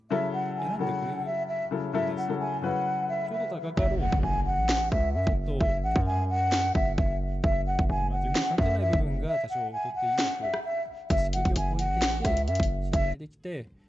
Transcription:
0.10 C#3 F#3 E4 A4 E5
0.33 F#5
0.57 G#5
0.79 C#3 F#3 E4 A4 F#5
1.26 E5
1.48 E5
1.71 C#3 F#3 E4 A4
1.93 C#3 F#3 E4 A4 E5
2.17 F#5
2.28 C#3 F#3 E4 A4
2.40 G#5
2.62 C#3 F#3 E4 B4 F#5
3.09 E5
3.32 E5
3.77 F#1 E5, kick, impact
4.01 F#5
4.12 F#1, kick
4.23 F#1 G#5
4.46 F#5
4.58 A1
4.69 snare
4.92 C#2 E5, kick
5.15 F#2 E5
5.27 F#1, kick
5.60 F#1 E5, kick
5.84 A1 F#5
5.96 F#2, kick
6.07 G#5
6.30 F#5
6.52 snare
6.75 F#1 E5, kick
6.98 F#1 E5, kick
7.44 F#1 E5, kick
7.67 F#5
7.79 F#1, kick
7.90 F#1 G#5
8.12 F#5
8.35 snare
8.58 F#2 E5, kick
8.81 E5
8.93 F#1, kick
9.27 E5
9.50 F#5
9.73 G#5
9.95 F#5
10.19 snare
10.42 E5
10.54 cross-stick
10.65 E5
11.10 F#1 E5, kick, closed hi-hat
11.33 F#5, closed hi-hat
11.45 F#1, kick, closed hi-hat
11.56 F#1 G#5, closed hi-hat
11.79 F#5, closed hi-hat
11.91 A1
12.02 snare, closed hi-hat
12.25 C#2 E5, kick, closed hi-hat
12.37 closed hi-hat
12.48 F#2 E5, closed hi-hat
12.55 closed hi-hat
12.60 F#1, kick, closed hi-hat
12.93 F#1 E5, kick, closed hi-hat

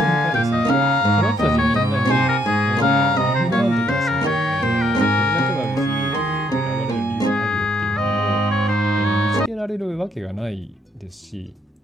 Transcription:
Already playing: A#3 F4
0.00 D3 A#4 F5 G#5
0.34 A#2 G5
0.53 D#5
0.65 A#3 D#4 G4 A#5
0.69 C#3 F5
1.04 G#2
1.23 C#5
1.39 D#2 D#5 G5
1.58 C#5
1.75 G#2 D#5
1.94 C#5
2.06 C4 D#4 G#4
2.10 C3 C5 G#5
2.29 A#4
2.46 G#2 G#4
2.77 A#3 F4 G#4 A#5
2.81 C#3 F5
3.17 C3 D#5
3.35 C5
3.51 A#2 C#5 F5
3.71 A#4
3.89 C#3 C5
4.08 A#4
4.22 D#3 A#3 D#4 G4
4.26 D#3 C#5 G5
4.62 A#2 C5
4.82 A#4
4.95 G#3 C4 D#4
5.00 G#2 G#4 A#4 G#5
5.38 C3
5.76 C#3 G#4 C#6
6.14 D#3 C6
6.52 C3 A#5
6.90 A#2 G#5
7.21 G#3 C4 D#4
7.25 G#2 G#4
7.97 C4 D#5
8.51 C#5
8.68 D#4 C5
9.05 C#5
9.34 G#3 A#3 C#4
9.39 D#4 F4 D#5

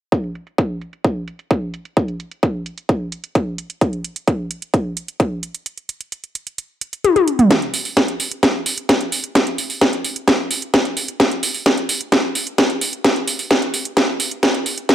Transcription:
0.12 kick, closed hi-hat
0.24 closed hi-hat
0.35 closed hi-hat
0.47 closed hi-hat
0.58 kick
0.81 closed hi-hat
0.93 closed hi-hat
1.05 kick
1.28 closed hi-hat
1.39 closed hi-hat
1.51 kick, closed hi-hat
1.74 closed hi-hat
1.85 closed hi-hat
1.97 kick, closed hi-hat
2.08 closed hi-hat
2.20 closed hi-hat
2.31 closed hi-hat
2.43 kick, closed hi-hat
2.66 closed hi-hat
2.78 closed hi-hat
2.89 kick, closed hi-hat
3.12 closed hi-hat
3.24 closed hi-hat
3.35 kick, closed hi-hat
3.58 closed hi-hat
3.70 closed hi-hat
3.81 kick, closed hi-hat
3.93 closed hi-hat
4.04 closed hi-hat
4.16 closed hi-hat
4.28 kick, closed hi-hat
4.51 closed hi-hat
4.62 closed hi-hat
4.74 kick, closed hi-hat
4.97 closed hi-hat
5.08 closed hi-hat
5.20 kick, closed hi-hat
5.43 closed hi-hat
5.54 closed hi-hat
5.66 closed hi-hat
5.78 closed hi-hat
5.89 closed hi-hat
6.01 closed hi-hat
6.12 closed hi-hat
6.24 closed hi-hat
6.35 closed hi-hat
6.47 closed hi-hat
6.58 closed hi-hat
6.81 closed hi-hat
6.93 closed hi-hat
7.04 closed hi-hat, high tom
7.16 closed hi-hat, high tom
7.28 closed hi-hat
7.39 closed hi-hat, mid tom
7.51 kick, snare, closed hi-hat
7.62 closed hi-hat
7.74 open hi-hat
7.85 open hi-hat
7.97 kick, snare, closed hi-hat
8.08 closed hi-hat
8.20 open hi-hat
8.31 closed hi-hat
8.43 kick, snare, closed hi-hat
8.66 open hi-hat
8.78 closed hi-hat
8.89 kick, snare, closed hi-hat
9.01 closed hi-hat
9.12 open hi-hat
9.24 closed hi-hat
9.35 kick, snare, closed hi-hat
9.47 closed hi-hat
9.58 open hi-hat
9.70 open hi-hat
9.81 kick, snare, closed hi-hat
9.93 closed hi-hat
10.05 open hi-hat
10.16 closed hi-hat
10.28 kick, snare, closed hi-hat
10.51 open hi-hat
10.62 closed hi-hat
10.74 kick, snare, closed hi-hat
10.85 closed hi-hat
10.97 open hi-hat
11.08 closed hi-hat
11.20 kick, snare, closed hi-hat
11.31 closed hi-hat
11.43 open hi-hat
11.54 open hi-hat
11.66 kick, snare, closed hi-hat
11.78 closed hi-hat
11.89 open hi-hat
12.01 closed hi-hat
12.12 kick, snare, closed hi-hat
12.35 open hi-hat
12.47 closed hi-hat
12.58 kick, snare, closed hi-hat
12.70 closed hi-hat
12.81 open hi-hat
12.93 closed hi-hat
13.04 kick, snare, closed hi-hat
13.16 closed hi-hat
13.28 open hi-hat
13.39 open hi-hat
13.51 kick, snare, closed hi-hat
13.62 closed hi-hat
13.74 open hi-hat
13.85 closed hi-hat
13.97 kick, snare, closed hi-hat
14.20 open hi-hat
14.31 closed hi-hat
14.43 kick, snare, closed hi-hat
14.55 closed hi-hat
14.66 open hi-hat
14.78 closed hi-hat
14.89 kick, snare, closed hi-hat

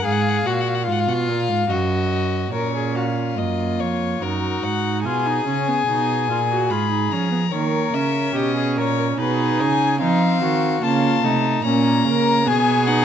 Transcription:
0.04 G#2 G#4 F5
0.12 F#5
0.21 F5
0.29 F#5
0.37 F5
0.46 A#2 F#4 F#5
0.53 F5
0.61 F#5
0.69 F5
0.75 F#5
0.83 G#2 F4 F5
0.92 F#5
1.00 F5
1.07 B2 F#5
1.14 F5
1.28 A#2
1.49 G#2
1.70 F#2 F#4 D#5
2.53 A#2 C#4 A#4 C#5
2.76 G#4
2.96 F#4 F5
3.18 F4
3.37 F#2 A#3 D#5
3.79 F2 C#5
4.21 F#2 D#4 F#4 A#4
4.63 G#2 F#5
5.04 B2 F4 G#4 G#5
5.26 D#4
5.46 C#3 C#4
5.68 B3
5.87 B2 D#4
6.28 A#2 F4
6.51 F#4
6.70 G#2 F4 G#4 B5
6.91 D#4
7.12 F3 C#4 A#5
7.32 B3
7.52 D#3 A#3 A#4 C#5
7.93 C#3 C#4 E5
8.35 B2 G4 D#5
8.57 G#4
8.77 A#2 A#4 C#5
8.98 A#4
9.17 B2 D#4 G#4 B4
9.60 C#3 G#5
10.01 F3 C4 D#4 F5
10.42 D#3 F#4
10.82 C#3 A#3 F4 A5
11.23 C3 A3 D#4
11.64 A#2 A#3 C#4 A#5
12.05 C#3 A#4
12.45 B2 B3 G#4 G#5
12.87 D#4 F#5

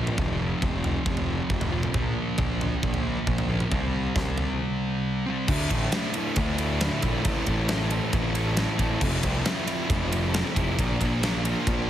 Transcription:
Already playing: F3 A#3
0.00 A#2
0.07 mid tom
0.18 F1 F2 C3 F3, kick, floor tom
0.62 F1, kick, floor tom
0.84 floor tom
1.06 F1, kick
1.17 floor tom
1.50 F1, kick
1.61 floor tom, mid tom
1.72 F2 C3 F3
1.83 mid tom
1.93 A#1 A#2 F3 A#3, kick, floor tom
2.38 A#1, kick, floor tom
2.61 floor tom
2.83 A#1, kick
2.94 floor tom
3.27 A#1, kick
3.38 floor tom, mid tom
3.49 F3 A#3
3.53 A#2
3.60 mid tom
3.69 C2 C3 G3, kick, floor tom
3.74 C4
4.15 C2, kick, snare, floor tom
4.38 floor tom
5.26 G3 C4
5.30 C3
5.48 D2 A2 D3 A3 E4, kick, crash
5.68 A1 D3 A3 E4, kick, ride
5.92 A2 D3 A3 E4, snare, ride
6.14 D2 A2 D3 A3 E4, ride
6.36 D2 A2 D3 A3, kick, ride
6.40 E4
6.58 D2 A2 D3 A3 E4, ride
6.81 A2 D3 A3 E4, snare, ride
7.02 A#1 A3 E4, kick, ride
7.07 D3
7.25 A1 A2 E3 A3 C4 E4, kick, ride
7.29 A4
7.46 A1 C4 E4 A4, kick, ride
7.51 A3
7.69 A3 C4 E4 A4, snare, ride
7.81 snare
7.91 A3 C4 E4 A4, ride
7.95 A2 E3
8.12 A1 A3 C4 E4 A4, kick, ride
8.35 A2 E3 A3 C4 E4 A4, ride
8.57 A3 C4 E4, snare, ride
8.61 A4
8.79 A1 A3 C4 E4 A4, kick, ride
9.01 F1 F2 C3 F3 A3 C4 E4, kick, crash
9.22 C2 F3 A3 C4 E4, kick, ride
9.44 F3 A3 C4, snare, ride
9.48 E4
9.67 F2 C3 F3 A3 C4 E4, ride
9.88 F1 F3 A3 C4 E4, kick, ride
10.10 C3 F3 A3 C4 E4, ride
10.14 F2
10.33 F3 A3 C4 E4, snare, ride
10.54 F1 F3 A3 C4 E4, kick, ride
10.77 A#1 A#2 F3 A#3 D4 F4 A#4, kick, ride
11.00 A#1 A#3 D4 F4 A#4, kick, ride
11.22 A#3 D4 F4 A#4, snare, ride
11.45 F3 A#3 D4 F4 A#4, ride
11.49 A#2
11.67 A#1 A#3 D4 F4, kick, ride
11.71 A#4

